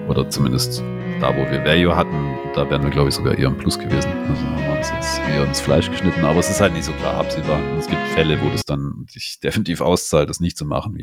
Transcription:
Already playing: G#1 G#2 B2 D#3 G#3 B3 D#4 B4
0.12 D#4
0.33 B1 B2 D#4 F#4 B4
0.56 F#4
0.77 F#3 D#4
0.95 F#3
1.00 F3 F#4
1.21 B2 D#3 B4
1.45 D#4
1.67 F#3
1.90 C#3 F#4
2.11 C#3 C#4 F4 G#4
2.36 F4
2.56 G#3 C#4
2.80 F4
3.01 G#2 G#4
3.25 C#4
3.46 G#3
3.68 F4
3.90 F#1 F#3 C#4 E4 B4
4.12 B3
4.23 C#4 E4 B4
4.34 F#3 C#4 E4 B4
4.57 F#3 C#4 D#4 E4 B4
4.79 C#2 E4
4.89 C#4 E4 B4
5.01 C#2
5.11 C#4 E4 B4
5.23 F#3 C#4 E4 B4
5.44 F#3 C#4 E4 B4
5.49 C#4
5.55 C#4 E4 B4
5.67 F#1 F#3 C#4 E4 B4
5.71 B3
5.92 C#4
6.00 C#4 E4 B4
6.11 F#3 C#4 E4 B4
6.32 F#3 C#4 E4 B4
6.36 D#4
6.56 C#2 C#4
6.65 C#4 E4 B4
6.78 C#2
6.88 C#4 E4 B4
6.99 F#3 C#4 E4 B4
7.21 F#3 C#4 E4 B4
7.31 C#4 E4 B4
7.43 C#2 C#3 G#3 B3 F4 G#4
7.76 B3 F4 G#4
7.87 C#3 G#3 B3 F4 G#4
8.09 G#3 B3 F4 G#4
8.20 B3 F4 G#4
8.33 G#1 C#4
8.42 B3 F4 G#4
8.54 G#1

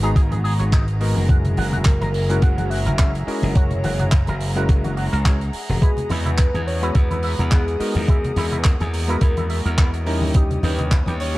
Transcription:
Already playing: G#1 B3 G#4 F#5 A#5
0.02 G#3 B3 D#4 F#4 G#4 A#5, closed hi-hat
0.16 G#1 G#4, kick, closed hi-hat
0.32 G#4, closed hi-hat, high conga
0.44 G#4, open hi-hat
0.60 G#1 C#5, closed hi-hat
0.72 D#4, kick, clap, closed hi-hat, high conga
0.88 closed hi-hat
1.01 G#3 B3 D#4 F#4 A#4, open hi-hat
1.16 F#1, open hi-hat, high conga
1.28 G#3 C#4 E4 F#4 A#4 E5 F#5, kick, closed hi-hat
1.45 closed hi-hat, low conga
1.57 F#1 F#4, open hi-hat, high conga
1.73 F#4, closed hi-hat, low conga
1.85 A#4, kick, clap, closed hi-hat
2.01 F#1 A#4, closed hi-hat, high conga
2.14 open hi-hat
2.29 G#3 C#4 E4 F#4 A#4, closed hi-hat
2.42 F#1 F#4 F#5, kick, closed hi-hat
2.58 F#4, closed hi-hat, high conga
2.70 F#4 E5, open hi-hat
2.86 F#1 A#4, closed hi-hat, low conga
2.99 C#4, kick, clap, closed hi-hat, high conga
3.15 closed hi-hat
3.27 G#3 C#4 E4 F#4 A#4 D#5, muted slap bass stroke, open hi-hat
3.42 F#1, high conga
3.55 G#3 C#4 E4 F#4 A#4 C#5, kick, closed hi-hat
3.71 closed hi-hat, low conga
3.84 F#1 F#4, open hi-hat, high conga
3.99 F#4, closed hi-hat, low conga
4.12 kick, clap, closed hi-hat
4.27 F#1 A#4, closed hi-hat, high conga
4.40 open hi-hat
4.55 G#3 C#4 E4 F#4 A#4, closed hi-hat
4.69 F#1 F#4, kick, closed hi-hat
4.84 F#4, closed hi-hat, high conga
4.97 F#4, open hi-hat
5.13 C#2 A#4, closed hi-hat
5.25 G#3 C#4 E4 F#4 C#5, kick, clap, closed hi-hat, high conga
5.41 closed hi-hat
5.53 open hi-hat
5.69 E1, open hi-hat, high conga
5.81 G#3 B3 E4 F#4 G#4 B4 D#5 D#6, kick, closed hi-hat
5.97 closed hi-hat, low conga
6.10 E2 E4 B4, open hi-hat, high conga
6.26 E4, closed hi-hat, low conga
6.38 kick, clap, closed hi-hat
6.54 E2 G#4, closed hi-hat, high conga
6.67 C#5, open hi-hat
6.81 G#3 B3 E4 F#4 B4, closed hi-hat
6.95 E2 E4 B4, kick, closed hi-hat
7.11 E4, closed hi-hat, high conga
7.23 E5, open hi-hat
7.38 E2 A#4, closed hi-hat, low conga
7.51 B3 G#4, kick, clap, closed hi-hat, high conga
7.68 closed hi-hat
7.80 G#3 B3 D#4 F#4 A#4, muted slap bass stroke, open hi-hat
7.95 E2, high conga
8.07 G#3 B3 E4 F#4 G#4 A#4 D#5, kick, closed hi-hat
8.24 closed hi-hat, low conga
8.36 E2 E4, open hi-hat, high conga
8.51 E4, closed hi-hat, low conga
8.59 B4
8.64 A#4, kick, clap, closed hi-hat
8.80 E2 G#4, closed hi-hat, high conga
8.94 open hi-hat
9.08 G#3 B3 E4 F#4 A#4, closed hi-hat
9.21 E2 E4, kick, closed hi-hat
9.37 E4, closed hi-hat, high conga
9.50 E5, open hi-hat
9.65 E2 A#4, closed hi-hat
9.78 B3, kick, clap, closed hi-hat, high conga
9.94 closed hi-hat
10.06 G3 C#4 D#4 E4 A#4 C#5 G5 D#6, open hi-hat
10.21 D#2, open hi-hat, high conga
10.34 E3 G3 C#4 D#4 G4, kick, closed hi-hat
10.51 closed hi-hat, low conga
10.63 D#2 D#4 B4, open hi-hat, high conga
10.79 D#4, closed hi-hat, low conga
10.91 kick, clap, closed hi-hat
11.06 D#2 G4, closed hi-hat, high conga
11.20 C#5, open hi-hat
11.35 G3 C#4

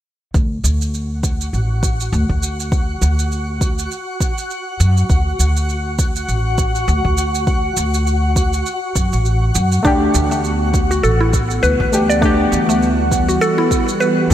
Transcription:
0.34 D2 F#4 F#5, kick, shaker
0.64 D2, shaker
0.82 shaker
0.94 shaker
1.23 kick, shaker
1.41 shaker
1.53 A1, shaker
1.83 kick, shaker
2.00 shaker
2.12 D2, shaker
2.29 D2, kick
2.43 shaker
2.60 shaker
2.72 kick, shaker
3.02 D2, shaker
3.19 shaker
3.32 shaker
3.61 kick, shaker
3.79 shaker
3.91 shaker
4.20 kick, shaker
4.38 shaker
4.51 shaker
4.80 F#2, shaker
4.97 shaker
5.10 D2, kick, shaker
5.39 D2, shaker
5.57 shaker
5.69 shaker
5.99 kick, shaker
6.16 shaker
6.28 A1, shaker
6.58 kick, shaker
6.75 shaker
6.88 D2, shaker
7.05 D2, kick
7.18 shaker
7.35 shaker
7.47 kick, shaker
7.77 D2, shaker
7.94 shaker
8.07 shaker
8.36 kick, shaker
8.53 shaker
8.66 shaker
8.96 F#2, kick, shaker
9.13 A1, shaker
9.25 shaker
9.55 F#2, shaker
9.72 shaker
9.83 D2 E3 A3 D4, kick, shaker
9.87 G4
10.14 D2, shaker
10.21 B3
10.31 A3, shaker
10.44 shaker
10.74 kick, shaker
10.91 F#4, shaker
11.03 A1 A4 F#5, shaker
11.21 E4
11.33 kick, shaker
11.51 shaker
11.63 D2 B4, shaker
11.80 D2 G3, kick
11.92 A3 D4 G4, shaker
12.09 D5, shaker
12.21 A3 D4, kick, shaker
12.25 G4
12.52 D2, shaker
12.69 A3, shaker
12.83 shaker
13.12 kick, shaker
13.29 F#4, shaker
13.41 A4, shaker
13.58 E4
13.71 kick, shaker
13.89 shaker
14.00 B4, shaker
14.30 A3

